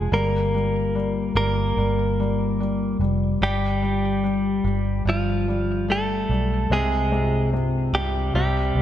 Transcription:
0, 0, Header, 1, 4, 480
1, 0, Start_track
1, 0, Key_signature, -4, "minor"
1, 0, Tempo, 821918
1, 71, Time_signature, 4, 2, 24, 8
1, 5149, End_track
2, 0, Start_track
2, 0, Title_t, "Clean electric guitar"
2, 0, Program_c, 0, 27
2, 0, Note_on_c, 0, 68, 94
2, 78, Note_off_c, 0, 68, 0
2, 79, Note_on_c, 0, 58, 74
2, 80, Note_on_c, 0, 70, 84
2, 772, Note_off_c, 0, 58, 0
2, 791, Note_off_c, 0, 70, 0
2, 797, Note_on_c, 0, 58, 72
2, 799, Note_on_c, 0, 70, 85
2, 1731, Note_off_c, 0, 58, 0
2, 1732, Note_off_c, 0, 70, 0
2, 2004, Note_on_c, 0, 55, 77
2, 2005, Note_on_c, 0, 67, 75
2, 2935, Note_off_c, 0, 55, 0
2, 2971, Note_on_c, 0, 53, 70
2, 2976, Note_on_c, 0, 65, 94
2, 2986, Note_off_c, 0, 67, 0
2, 3418, Note_off_c, 0, 53, 0
2, 3446, Note_on_c, 0, 57, 76
2, 3455, Note_on_c, 0, 69, 107
2, 3458, Note_off_c, 0, 65, 0
2, 3895, Note_off_c, 0, 57, 0
2, 3925, Note_on_c, 0, 56, 73
2, 3928, Note_off_c, 0, 69, 0
2, 3930, Note_on_c, 0, 68, 84
2, 4375, Note_off_c, 0, 56, 0
2, 4377, Note_off_c, 0, 68, 0
2, 4642, Note_on_c, 0, 67, 105
2, 4646, Note_on_c, 0, 55, 79
2, 4863, Note_off_c, 0, 55, 0
2, 4869, Note_off_c, 0, 67, 0
2, 4877, Note_on_c, 0, 55, 76
2, 4878, Note_on_c, 0, 67, 92
2, 5149, Note_off_c, 0, 55, 0
2, 5149, Note_off_c, 0, 67, 0
2, 5149, End_track
3, 0, Start_track
3, 0, Title_t, "Felt piano"
3, 0, Program_c, 1, 0
3, 0, Control_c, 1, 64, 127
3, 0, Note_on_c, 1, 53, 56
3, 66, Note_off_c, 1, 53, 0
3, 70, Note_on_c, 1, 55, 67
3, 79, Control_c, 1, 64, 0
3, 194, Control_c, 1, 64, 127
3, 307, Note_off_c, 1, 55, 0
3, 316, Note_on_c, 1, 55, 54
3, 546, Note_off_c, 1, 55, 0
3, 555, Note_on_c, 1, 55, 59
3, 792, Note_off_c, 1, 55, 0
3, 801, Note_on_c, 1, 55, 56
3, 1029, Note_off_c, 1, 55, 0
3, 1038, Note_on_c, 1, 55, 59
3, 1274, Note_off_c, 1, 55, 0
3, 1283, Note_on_c, 1, 55, 57
3, 1511, Note_off_c, 1, 55, 0
3, 1519, Note_on_c, 1, 55, 54
3, 1747, Note_off_c, 1, 55, 0
3, 1756, Note_on_c, 1, 55, 53
3, 1987, Note_off_c, 1, 55, 0
3, 1997, Note_on_c, 1, 55, 66
3, 2000, Control_c, 1, 64, 0
3, 2116, Control_c, 1, 64, 127
3, 2224, Note_off_c, 1, 55, 0
3, 2233, Note_on_c, 1, 55, 55
3, 2466, Note_off_c, 1, 55, 0
3, 2475, Note_on_c, 1, 55, 62
3, 2703, Note_off_c, 1, 55, 0
3, 2712, Note_on_c, 1, 55, 55
3, 2942, Note_off_c, 1, 55, 0
3, 2951, Note_on_c, 1, 55, 56
3, 3192, Note_off_c, 1, 55, 0
3, 3200, Note_on_c, 1, 55, 59
3, 3427, Note_off_c, 1, 55, 0
3, 3436, Note_on_c, 1, 55, 58
3, 3670, Note_off_c, 1, 55, 0
3, 3679, Note_on_c, 1, 55, 55
3, 3908, Note_off_c, 1, 55, 0
3, 3920, Control_c, 1, 64, 0
3, 3921, Note_on_c, 1, 48, 72
3, 4023, Control_c, 1, 64, 127
3, 4149, Note_off_c, 1, 48, 0
3, 4158, Note_on_c, 1, 48, 55
3, 4390, Note_off_c, 1, 48, 0
3, 4399, Note_on_c, 1, 48, 55
3, 4632, Note_off_c, 1, 48, 0
3, 4640, Note_on_c, 1, 48, 52
3, 4869, Note_off_c, 1, 48, 0
3, 4879, Note_on_c, 1, 48, 68
3, 4880, Control_c, 1, 64, 0
3, 4990, Control_c, 1, 64, 127
3, 5117, Note_on_c, 1, 55, 54
3, 5149, Note_off_c, 1, 48, 0
3, 5149, Note_off_c, 1, 55, 0
3, 5149, End_track
4, 0, Start_track
4, 0, Title_t, "Fingered electric bass"
4, 0, Program_c, 2, 33
4, 69, Note_on_c, 2, 31, 111
4, 767, Note_off_c, 2, 31, 0
4, 788, Note_on_c, 2, 31, 98
4, 1013, Note_off_c, 2, 31, 0
4, 1031, Note_on_c, 2, 31, 96
4, 1728, Note_off_c, 2, 31, 0
4, 1747, Note_on_c, 2, 29, 80
4, 1972, Note_off_c, 2, 29, 0
4, 1992, Note_on_c, 2, 31, 99
4, 2688, Note_off_c, 2, 31, 0
4, 2710, Note_on_c, 2, 31, 93
4, 2934, Note_off_c, 2, 31, 0
4, 2949, Note_on_c, 2, 31, 93
4, 3647, Note_off_c, 2, 31, 0
4, 3675, Note_on_c, 2, 35, 88
4, 3897, Note_off_c, 2, 35, 0
4, 3913, Note_on_c, 2, 36, 109
4, 4609, Note_off_c, 2, 36, 0
4, 4633, Note_on_c, 2, 36, 94
4, 4856, Note_off_c, 2, 36, 0
4, 4872, Note_on_c, 2, 36, 98
4, 5095, Note_off_c, 2, 36, 0
4, 5112, Note_on_c, 2, 36, 93
4, 5149, Note_off_c, 2, 36, 0
4, 5149, End_track
0, 0, End_of_file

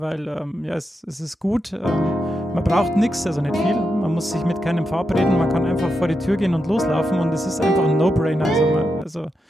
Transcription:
0, 0, Header, 1, 3, 480
1, 0, Start_track
1, 0, Key_signature, -4, "minor"
1, 0, Tempo, 821918
1, 1080, Time_signature, 4, 2, 24, 8
1, 5266, End_track
2, 0, Start_track
2, 0, Title_t, "Nylon-string guitar"
2, 0, Program_c, 0, 24
2, 1094, Note_on_c, 0, 63, 44
2, 1543, Note_off_c, 0, 63, 0
2, 1574, Note_on_c, 0, 65, 50
2, 2023, Note_off_c, 0, 65, 0
2, 2066, Note_on_c, 0, 65, 61
2, 2990, Note_off_c, 0, 65, 0
2, 3021, Note_on_c, 0, 67, 65
2, 3380, Note_on_c, 0, 63, 51
2, 3381, Note_off_c, 0, 67, 0
2, 4067, Note_off_c, 0, 63, 0
2, 4452, Note_on_c, 0, 67, 60
2, 4902, Note_off_c, 0, 67, 0
2, 4934, Note_on_c, 0, 70, 63
2, 5266, Note_off_c, 0, 70, 0
2, 5266, End_track
3, 0, Start_track
3, 0, Title_t, "Grand piano"
3, 0, Program_c, 1, 0
3, 1072, Note_on_c, 1, 56, 47
3, 1076, Note_on_c, 1, 48, 38
3, 1077, Note_on_c, 1, 63, 44
3, 1079, Note_on_c, 1, 41, 40
3, 1081, Note_on_c, 1, 65, 53
3, 1175, Control_c, 1, 64, 127
3, 1988, Note_off_c, 1, 56, 0
3, 1990, Note_off_c, 1, 63, 0
3, 1993, Note_off_c, 1, 65, 0
3, 2033, Note_on_c, 1, 56, 47
3, 2037, Note_on_c, 1, 63, 41
3, 2043, Note_on_c, 1, 65, 44
3, 2492, Note_off_c, 1, 56, 0
3, 2494, Note_off_c, 1, 63, 0
3, 2497, Note_off_c, 1, 65, 0
3, 2518, Note_on_c, 1, 56, 42
3, 2520, Note_on_c, 1, 63, 35
3, 2523, Note_on_c, 1, 65, 45
3, 2975, Note_off_c, 1, 48, 0
3, 2975, Note_off_c, 1, 56, 0
3, 2976, Note_off_c, 1, 41, 0
3, 2976, Note_off_c, 1, 63, 0
3, 2977, Note_off_c, 1, 65, 0
3, 2997, Note_on_c, 1, 58, 51
3, 3002, Note_on_c, 1, 36, 43
3, 3003, Note_on_c, 1, 43, 42
3, 3003, Note_on_c, 1, 60, 45
3, 3008, Control_c, 1, 64, 0
3, 3008, Note_on_c, 1, 63, 48
3, 3123, Control_c, 1, 64, 127
3, 3910, Note_off_c, 1, 58, 0
3, 3913, Note_off_c, 1, 60, 0
3, 3916, Note_off_c, 1, 63, 0
3, 3951, Note_on_c, 1, 58, 53
3, 3955, Note_on_c, 1, 60, 48
3, 3962, Note_on_c, 1, 63, 65
3, 4411, Note_off_c, 1, 58, 0
3, 4413, Note_off_c, 1, 60, 0
3, 4417, Note_off_c, 1, 63, 0
3, 4440, Note_on_c, 1, 58, 45
3, 4441, Note_on_c, 1, 60, 37
3, 4448, Note_on_c, 1, 63, 47
3, 4896, Note_off_c, 1, 58, 0
3, 4896, Note_off_c, 1, 60, 0
3, 4897, Note_off_c, 1, 36, 0
3, 4898, Note_off_c, 1, 43, 0
3, 4900, Note_off_c, 1, 63, 0
3, 4913, Note_on_c, 1, 56, 48
3, 4914, Note_on_c, 1, 48, 40
3, 4915, Note_on_c, 1, 41, 44
3, 4917, Note_on_c, 1, 63, 45
3, 4920, Note_on_c, 1, 65, 50
3, 4927, Control_c, 1, 64, 0
3, 5031, Control_c, 1, 64, 127
3, 5266, Note_off_c, 1, 41, 0
3, 5266, Note_off_c, 1, 48, 0
3, 5266, Note_off_c, 1, 56, 0
3, 5266, Note_off_c, 1, 63, 0
3, 5266, Note_off_c, 1, 65, 0
3, 5266, End_track
0, 0, End_of_file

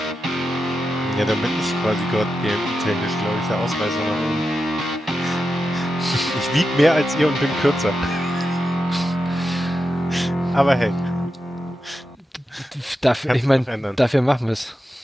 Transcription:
0, 0, Header, 1, 2, 480
1, 0, Start_track
1, 0, Tempo, 303337
1, 386, Time_signature, 4, 2, 24, 8
1, 19226, End_track
2, 0, Start_track
2, 0, Title_t, "Overdriven electric guitar"
2, 0, Program_c, 0, 29
2, 391, Note_on_c, 0, 41, 98
2, 416, Note_on_c, 0, 48, 110
2, 441, Note_on_c, 0, 53, 114
2, 2030, Note_off_c, 0, 53, 0
2, 2037, Note_on_c, 0, 53, 92
2, 2044, Note_off_c, 0, 48, 0
2, 2063, Note_on_c, 0, 48, 90
2, 2081, Note_off_c, 0, 41, 0
2, 2087, Note_on_c, 0, 41, 78
2, 2272, Note_off_c, 0, 41, 0
2, 2279, Note_on_c, 0, 41, 107
2, 2285, Note_off_c, 0, 48, 0
2, 2303, Note_on_c, 0, 48, 112
2, 2326, Note_off_c, 0, 53, 0
2, 2332, Note_on_c, 0, 53, 118
2, 3925, Note_off_c, 0, 53, 0
2, 3944, Note_on_c, 0, 53, 97
2, 3946, Note_off_c, 0, 41, 0
2, 3951, Note_off_c, 0, 48, 0
2, 3970, Note_on_c, 0, 48, 81
2, 3985, Note_on_c, 0, 41, 77
2, 4179, Note_off_c, 0, 41, 0
2, 4181, Note_off_c, 0, 53, 0
2, 4194, Note_off_c, 0, 48, 0
2, 4198, Note_on_c, 0, 41, 96
2, 4222, Note_on_c, 0, 48, 102
2, 4237, Note_on_c, 0, 53, 98
2, 5866, Note_off_c, 0, 41, 0
2, 5874, Note_off_c, 0, 48, 0
2, 5880, Note_on_c, 0, 51, 82
2, 5885, Note_off_c, 0, 53, 0
2, 5903, Note_on_c, 0, 58, 89
2, 5927, Note_on_c, 0, 63, 96
2, 7548, Note_off_c, 0, 51, 0
2, 7560, Note_off_c, 0, 58, 0
2, 7572, Note_off_c, 0, 63, 0
2, 7574, Note_on_c, 0, 51, 71
2, 7596, Note_on_c, 0, 58, 72
2, 7617, Note_on_c, 0, 63, 83
2, 7795, Note_off_c, 0, 51, 0
2, 7806, Note_off_c, 0, 58, 0
2, 7817, Note_off_c, 0, 63, 0
2, 8036, Note_on_c, 0, 41, 80
2, 8060, Note_on_c, 0, 48, 91
2, 8082, Note_on_c, 0, 53, 109
2, 9694, Note_off_c, 0, 53, 0
2, 9708, Note_off_c, 0, 41, 0
2, 9713, Note_on_c, 0, 53, 85
2, 9721, Note_off_c, 0, 48, 0
2, 9743, Note_on_c, 0, 48, 67
2, 9762, Note_on_c, 0, 41, 64
2, 9911, Note_off_c, 0, 48, 0
2, 9930, Note_on_c, 0, 48, 92
2, 9946, Note_off_c, 0, 53, 0
2, 9953, Note_on_c, 0, 55, 95
2, 9971, Note_off_c, 0, 41, 0
2, 9976, Note_on_c, 0, 60, 102
2, 11614, Note_off_c, 0, 60, 0
2, 11618, Note_off_c, 0, 48, 0
2, 11630, Note_off_c, 0, 55, 0
2, 11633, Note_on_c, 0, 60, 75
2, 11656, Note_on_c, 0, 55, 66
2, 11681, Note_on_c, 0, 48, 59
2, 11859, Note_on_c, 0, 41, 82
2, 11868, Note_off_c, 0, 60, 0
2, 11874, Note_off_c, 0, 48, 0
2, 11880, Note_off_c, 0, 55, 0
2, 11893, Note_on_c, 0, 48, 84
2, 11928, Note_on_c, 0, 53, 94
2, 17767, Note_off_c, 0, 41, 0
2, 17801, Note_off_c, 0, 48, 0
2, 17836, Note_off_c, 0, 53, 0
2, 19226, End_track
0, 0, End_of_file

